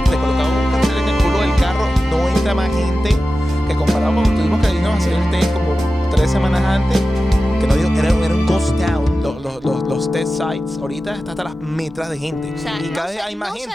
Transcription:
Already playing: steel-string acoustic guitar C4 F4 A4, string section A4 C6
0.05 sub bass C2, steel-string acoustic guitar C3, grand piano C3, cello C4, string section E5 G5, kick, closed hi-hat
0.44 steel-string acoustic guitar E4, closed hi-hat
0.82 grand piano A3 C4 G4, steel-string acoustic guitar C4, cello D4, snare, closed hi-hat
1.19 sub bass C2, steel-string acoustic guitar E4, kick, closed hi-hat
1.57 steel-string acoustic guitar C4, cello C4, kick, closed hi-hat
1.96 sub bass C2, steel-string acoustic guitar A4, kick, closed hi-hat
2.33 grand piano A3 C4 G4, cello A3, steel-string acoustic guitar E4, snare, closed hi-hat
2.72 sub bass C2, steel-string acoustic guitar C4, closed hi-hat
3.09 sub bass D2, steel-string acoustic guitar D3, grand piano D3, string section A4 D5 F5, kick, closed hi-hat
3.49 steel-string acoustic guitar F4, closed hi-hat
3.67 sub bass D2
3.87 cello A3, grand piano C4 D4 F4, steel-string acoustic guitar C4, snare, closed hi-hat
4.25 sub bass E2, steel-string acoustic guitar F4, kick, closed hi-hat
4.63 sub bass D2, cello F3, steel-string acoustic guitar C4, kick, closed hi-hat
5.02 steel-string acoustic guitar A4, closed hi-hat
5.40 grand piano C4 D4 F4, steel-string acoustic guitar F4, snare, closed hi-hat
5.78 steel-string acoustic guitar C4, closed hi-hat
6.17 sub bass C2, steel-string acoustic guitar C3, grand piano C3, cello G3, string section E5 G5, kick, closed hi-hat
6.55 steel-string acoustic guitar E4, closed hi-hat
6.93 cello G3, grand piano A3 C4 G4, steel-string acoustic guitar C4, snare, closed hi-hat
7.14 snare
7.32 sub bass C2, steel-string acoustic guitar E4, kick, closed hi-hat
7.52 cello A3
7.70 sub bass D2, steel-string acoustic guitar D3, grand piano D3, string section D5 D6, kick, closed hi-hat
8.09 sub bass D2, steel-string acoustic guitar A4, kick, closed hi-hat
8.49 grand piano A3 D4 E4, steel-string acoustic guitar E4, high tom
8.68 mid tom
8.88 sub bass C2, steel-string acoustic guitar D4, mid tom
9.07 floor tom
9.64 grand piano D3 E3 A3
12.32 grand piano D3, cello E3
12.71 grand piano D3

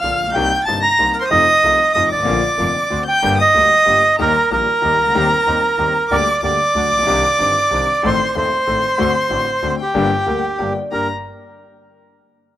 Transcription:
0.00 double bass A#1, grand piano A#1 A#2 D3 F3, bandoneon A#3 D4 F4 F5, violin F6
0.04 grand piano A#3 F4
0.19 double bass A#1
0.23 grand piano A1
0.27 grand piano A#1
0.31 grand piano B1, double bass C2, bandoneon C4 G5, violin G6
0.35 grand piano C2 C3 G3 A#3 D#4, bandoneon A#3 D#4
0.65 double bass G1, grand piano G1 G2 C3 G3 A#3 D#4, bandoneon A#3 C4 D#4 A5, violin A6
0.81 bandoneon A#5, violin A#6
0.98 grand piano C2 C3 G3 A#3 D#4, double bass C2, bandoneon A#3 C4 D#4
1.13 bandoneon A#4, violin A#5
1.21 bandoneon C5, violin C6
1.28 grand piano F2 C3 F3 A3 D#4, double bass F2, bandoneon A3 D#4 F4 D#5, violin D#6
1.63 double bass C2, grand piano C2 C3 F3 A3 D#4, bandoneon A3 D#4 F4
1.93 double bass F2, grand piano F2 C3 F3 A3 D#4, bandoneon A3 D#4 F4 D#5, violin D#6
2.09 double bass G#1, bandoneon D5, violin D6
2.14 grand piano G1 G#1
2.23 grand piano A1 A#1 A#2 D3 F3 A#3 F4
2.27 double bass A#1, bandoneon A#3 D4 F4
2.57 grand piano F1 F2 D3 F3 A#3 F4, double bass F1, bandoneon A#3 D4 F4
2.90 grand piano D2 D3 A3 C4 F#4, double bass D2, bandoneon C4 D4 F#4
3.06 bandoneon G5, violin G6
3.23 grand piano G1 G2 D3 G3 A#3 G4, double bass G1, bandoneon A#3 D4 G4
3.38 bandoneon D#5, violin D#6
3.54 grand piano D2 D3 G3 A#3 G4, double bass D2, bandoneon A#3 D4 G4
3.86 grand piano G1 G2 D3 G3 A#3 G4, double bass G1, bandoneon A#3 D4 G4
4.19 grand piano D#2 D#3 G3 A#3 G4, double bass D#2, bandoneon A#3 D#4 G4 A#4, violin A#5
4.51 grand piano A#1 A#2 D#3 G3 A#3 G4, double bass A#1, bandoneon A#3 D#4 G4 A#4, violin A#5
4.82 grand piano D#2 D#3 G3 A#3 G4, double bass D#2, bandoneon A#3 D#4 G4
4.99 grand piano C2, double bass C#2
5.07 grand piano C#2
5.11 grand piano D2 D#2 D#3 G3, double bass D#2, bandoneon C4 G4
5.15 grand piano C4 G4, bandoneon D#4
5.46 grand piano D#2 D#3 G3 C4 G4, double bass D#2, bandoneon C4 D#4 G4
5.78 grand piano D#2 D#3 G3 C4 G4, double bass D#2, bandoneon C4 D#4 G4
6.10 double bass D2, grand piano D2 D3 G3 A#3 G4, bandoneon A#3 D4 G4 D5, violin D6
6.42 grand piano D2 D3 G3 A#3 G4, double bass D2, bandoneon A#3 D4 G4 D5, violin D6
6.75 grand piano D2 D3 F#3 A3 F#4, double bass D2, bandoneon A3 D4 F#4
6.92 grand piano A1, double bass A#1
6.98 grand piano A#1
7.03 grand piano B1 C2 C3
7.07 double bass C2, grand piano D#3 C4 D4 G4, bandoneon C4 D4 D#4
7.38 grand piano G1 G2 D#3 C4 D4 G4, double bass G1, bandoneon C4 D4 D#4
7.70 grand piano C2 C3 D#3 C4 D4 G4, double bass C2, bandoneon C4 D4 D#4
8.03 grand piano A1 A2 D#3 A3 C4 A4, double bass A1, bandoneon A3 C4 D#4 C5, violin C6
8.35 grand piano D#1 D#2 D#3 A3 C4 A4, double bass D#2, bandoneon A3 C4 D#4 C5, violin C6
8.66 grand piano A1 A2 D#3 A3 C4 A4, double bass A1, bandoneon A3 C4 D#4
8.98 grand piano D2 D3 A3 C4 F#4, double bass D2, bandoneon F#3 C4 D4
9.29 grand piano A1 A2 D3 A3 C4 F#4, double bass A1, bandoneon F#3 C4 D4
9.62 grand piano D2 D3 A3 C4 F#4, double bass D2, bandoneon F#3 C4 D4
9.80 bandoneon G4, violin G5
9.94 grand piano G1 G2 D3 G3 A#3 G4, double bass G1, bandoneon G3 A#3 D4
10.26 grand piano D2 D3 G3 A#3 G4, double bass D2, bandoneon G3 A#3 D4, vibraphone A#4
10.58 grand piano G1 G2 D3 G3 A#3 G4, double bass G1, bandoneon G3 A#3 D4, vibraphone D5
10.91 double bass G1, grand piano G2 A#3 D4 G4, bandoneon G3 A#3 D4 A#4, vibraphone D5, violin A#5

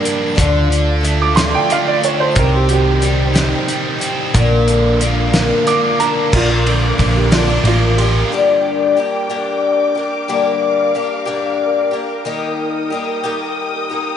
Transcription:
Already playing: overdriven electric guitar G3 A#3, string section D4 A#4 G5
0.03 twelve-string acoustic guitar G3 A#3 D4 A#4, closed hi-hat
0.35 picked electric bass D2, twelve-string acoustic guitar D3 F3 D4 F4 A4, string section A4 F5, kick
0.39 closed hi-hat
0.70 overdriven electric guitar D3, closed hi-hat
1.01 twelve-string acoustic guitar F3 D4 F4 A4, overdriven electric guitar A3, closed hi-hat
1.22 upright piano D6
1.35 twelve-string acoustic guitar D3 F3 D4 F4 A4, upright piano C6, snare, closed hi-hat
1.54 upright piano G5
1.70 overdriven electric guitar A3, upright piano F5, closed hi-hat
1.87 upright piano D5
2.01 twelve-string acoustic guitar D4 F4 A4, upright piano C#5, closed hi-hat
2.20 upright piano C5
2.34 picked electric bass C2, twelve-string acoustic guitar C3 G3 C4 D#4 G4, string section D#4 C5 G5, kick, closed hi-hat
2.38 upright piano A#4
2.56 upright piano G4
2.68 overdriven electric guitar D#3, upright piano F#4, closed hi-hat
2.72 upright piano G4
3.00 twelve-string acoustic guitar G3 C4 D#4 G4, closed hi-hat
3.34 twelve-string acoustic guitar C3 G3 C4 D#4 G4, overdriven electric guitar D#3, snare, closed hi-hat
3.68 overdriven electric guitar G3, closed hi-hat
3.99 twelve-string acoustic guitar C4 D#4 G4, closed hi-hat
4.33 picked electric bass A#1, twelve-string acoustic guitar A#2 D3 F3 A#3 D4 A#4, string section D4 A#4 F5, kick, closed hi-hat
4.68 overdriven electric guitar D3, closed hi-hat
5.00 twelve-string acoustic guitar F3 A#3 D4 A#4, closed hi-hat
5.33 twelve-string acoustic guitar A#2 D3 F3 A#3 D4 A#4, snare, closed hi-hat
5.67 overdriven electric guitar A#3, upright piano D6, closed hi-hat
6.00 twelve-string acoustic guitar F3 A#3 D4 A#4, upright piano A#5, closed hi-hat
6.31 picked electric bass A#1, twelve-string acoustic guitar A#2 D3 F3 A#3 D4 A#4, string section A#4 F5 D6, kick, crash
6.36 upright piano F4
6.49 twelve-string acoustic guitar F3 A#3 D4 A#4
6.66 overdriven electric guitar D3, twelve-string acoustic guitar F3 A#3 D4 A#4, ride
6.98 picked electric bass A#1, overdriven electric guitar D3, twelve-string acoustic guitar F3 A#3 D4 A#4, kick, ride
7.17 upright piano G4
7.31 twelve-string acoustic guitar A#2 D3 F3 A#3 D4 A#4, upright piano F4, snare, ride
7.47 twelve-string acoustic guitar F3 A#3 D4 A#4
7.64 picked electric bass A1, twelve-string acoustic guitar F3 A#3 D4 A#4, upright piano F4, ride
7.97 twelve-string acoustic guitar F3 A#3 D4, overdriven electric guitar F4, upright piano G4, ride
8.02 twelve-string acoustic guitar A#4
8.28 twelve-string acoustic guitar G2, string section A#4 G5 D6
8.33 twelve-string acoustic guitar D3 G3 A#3 D4 G4
8.97 twelve-string acoustic guitar G3 A#3 D4 G4
9.29 twelve-string acoustic guitar G2 D3 G3 A#3 D4 G4
9.95 twelve-string acoustic guitar A#3 D4 G4
9.99 twelve-string acoustic guitar G3
10.28 twelve-string acoustic guitar G2 D3 G3 A#3 D4 G4, string section F5
10.95 twelve-string acoustic guitar G3 A#3 D4 G4
11.26 twelve-string acoustic guitar G2 D3 G3 A#3 D4 G4
11.91 twelve-string acoustic guitar G3 A#3 D4 G4
12.24 twelve-string acoustic guitar D#3 G3 A#3 D#4 G4, string section G5 D#6
12.90 twelve-string acoustic guitar G3 A#3 D#4 G4
13.24 twelve-string acoustic guitar D#3 G3 A#3 D#4 G4
13.90 twelve-string acoustic guitar A#3 D#4 G4

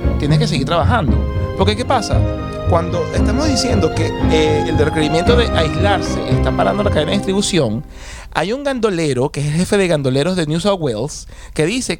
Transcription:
Already playing: trombone section F3 A#3, french horn section F4, viola section F4, trumpet section C#5, violin section C#5 C#6
0.03 tuba A#1, double bass section A#1, cello section A#2, viola section C#4, taiko
0.29 double bass section A#1, tuba A#1, cello section A#2, viola section C#4, taiko mid
0.56 double bass section A#1, tuba A#1, cello section A#2, viola section C#4, taiko high
0.81 double bass section A#1, tuba A#1, cello section A#2, viola section C#4, taiko low
1.07 double bass section G#1, tuba G#1, cello section G#2, trombone section D#3 C4, viola section D#4 G#4, french horn section G#4, violin section C5 C6, trumpet section C5, taiko
1.34 double bass section G#1, tuba G#1, cello section G#2, viola section D#4, french horn section G4, taiko low
1.60 tuba G#1, double bass section G#1, cello section G#2, viola section D#4, french horn section F4, taiko low
1.85 tuba G#1, double bass section G#1, cello section G#2, french horn section D#4, viola section D#4, violin section F5 F6, trumpet section F5
2.11 double bass section G#1, tuba G#1, cello section G#2, viola section D#4, french horn section C5, violin section D#5 D#6, trumpet section D#5, taiko
2.38 double bass section G#1, tuba G#1, cello section G#2, viola section D#4, french horn section A#4
2.64 double bass section G#1, tuba G#1, cello section G#2, viola section D#4, taiko low
2.90 double bass section G#1, tuba G#1, cello section G#2, viola section D#4, violin section C5 C6, trumpet section C5
3.15 double bass section G#1, tuba G#1, cello section G#2, trombone section F3, viola section C4, french horn section G#4, violin section F5 F6, trumpet section F5, taiko
3.42 double bass section G#1, tuba G#1, cello section G#2, viola section C4, french horn section C5, taiko low
3.69 double bass section G#1, tuba G#1, cello section G#2, viola section C4, french horn section A#4, taiko low
3.93 double bass section G#1, tuba G#1, cello section G#2, viola section C4, violin section A#5 A#6, trumpet section A#5
4.20 double bass section G#1, tuba G#1, cello section G#2, viola section C4, french horn section G#4, violin section G#5 G#6, trumpet section G#5, taiko
4.48 double bass section G#1, tuba G#1, cello section G#2, viola section C4, french horn section F4
4.72 double bass section G#1, tuba G#1, cello section G#2, viola section C4, french horn section D#4, taiko low
4.99 double bass section G#1, tuba G#1, cello section G#2, viola section C4, french horn section F4, violin section F5 F6, trumpet section F5
5.26 double bass section C2, tuba C2, cello section C3, trombone section G3 C4, viola section C4 G4, violin section D#5 D#6, trumpet section D#5, taiko
5.30 french horn section G4
5.52 double bass section C2, tuba C2, cello section C3, viola section C4, french horn section D#4, taiko low
5.78 tuba C2, double bass section C2, cello section C3, viola section C4, taiko low
6.04 double bass section C2, tuba C2, cello section C3, viola section C4, violin section C#5 C#6, trumpet section C#5, taiko rim
6.31 double bass section C2, tuba C2, cello section C3, viola section C4, french horn section F4, trumpet section C5, violin section C5 C6, taiko
6.58 double bass section C2, tuba C2, cello section C3, viola section C4, french horn section G4
6.83 tuba C2, double bass section C2, cello section C3, viola section C4, french horn section D#4, taiko low
7.09 double bass section C2, tuba C2, cello section C3, viola section C4, violin section G4 G5, trumpet section G4

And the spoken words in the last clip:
tienes que seguir trabajando. Porque ¿qué pasa? Cuando estamos diciendo que eh, el requerimiento de aislarse está parando la cadena de distribución, hay un gandolero, que es el jefe de gandoleros de New South Wales, que dice